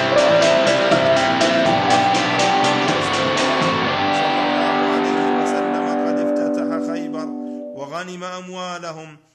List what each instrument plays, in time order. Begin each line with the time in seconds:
Already playing: fingered electric bass C2, overdriven electric guitar G3 C4 E4
0.12 upright piano C#5
0.16 overdriven electric guitar G3 C4 E4, upright piano D5, closed hi-hat
0.29 fingered electric bass A1
0.42 overdriven electric guitar G3 C4 E4, upright piano E5, closed hi-hat
0.65 fingered electric bass C2, overdriven electric guitar G3 C4 E4, upright piano D5, closed hi-hat
0.91 fingered electric bass C2, overdriven electric guitar G3 C4 E4, upright piano E5, kick, closed hi-hat
1.15 overdriven electric guitar G3 C4 E4, upright piano G5, closed hi-hat
1.28 fingered electric bass A#1
1.40 overdriven electric guitar G3 C4 E4, upright piano E5, closed hi-hat
1.65 fingered electric bass B1, overdriven electric guitar B3 D4 G4, upright piano G5, kick, closed hi-hat
1.87 fingered electric bass B1, overdriven electric guitar B3 D4 G4, upright piano F#5, closed hi-hat
1.91 upright piano G5
2.14 overdriven electric guitar B3 D4 G4, closed hi-hat
2.26 fingered electric bass B1
2.38 overdriven electric guitar B3 D4 G4, closed hi-hat
2.63 fingered electric bass C2, overdriven electric guitar B3 D4 G4, closed hi-hat
2.87 fingered electric bass D2, overdriven electric guitar A3 C4 F#4, kick, closed hi-hat
3.12 overdriven electric guitar A3 C4 F#4, closed hi-hat
3.25 fingered electric bass D2
3.36 overdriven electric guitar A3 C4 F#4, closed hi-hat
3.61 fingered electric bass A1, overdriven electric guitar A3 C4 F#4, kick, closed hi-hat
3.85 fingered electric bass G1, overdriven electric guitar B3 D4
3.89 overdriven electric guitar G4